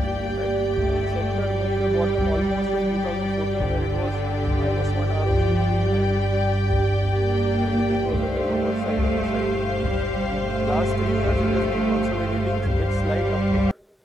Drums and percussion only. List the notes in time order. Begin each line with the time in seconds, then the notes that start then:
0.77 taiko
2.18 taiko
3.61 taiko
4.45 taiko
5.30 taiko
6.71 taiko
8.13 taiko
8.98 taiko
9.83 taiko
11.25 taiko
12.66 taiko
13.51 taiko